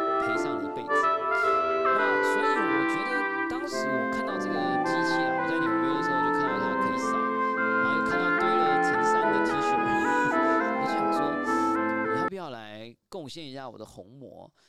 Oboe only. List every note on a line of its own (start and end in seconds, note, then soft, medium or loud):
0.00 0.23 E5 soft
0.22 0.35 F5 soft
0.89 1.02 D5 medium
1.03 1.15 E5 medium
1.31 1.45 F5 medium
1.43 1.88 E5 medium
1.86 1.98 C5 medium
1.99 2.40 B4 medium
2.42 2.55 A4 medium
2.56 3.42 G4 medium
3.72 4.30 C5 soft
4.28 4.84 D5 soft
4.84 5.41 C5 soft
5.39 5.68 B4 soft
5.66 5.92 A4 soft
5.93 6.49 A4 soft
6.47 7.56 C5 soft
7.56 8.10 C5 soft
8.11 8.40 F4 medium
8.39 8.68 A4 soft
8.67 8.96 F4 soft
8.95 9.21 A4 soft
9.22 9.52 B4 medium
9.50 9.77 G#4 soft
9.77 10.06 G#4 soft
10.05 10.32 B4 medium
10.32 10.61 A4 medium
10.60 10.88 C5 soft
10.89 11.18 E5 soft
11.16 11.46 D5 soft
11.47 11.77 A4 soft
11.76 12.07 C5 soft
12.05 12.28 A4 soft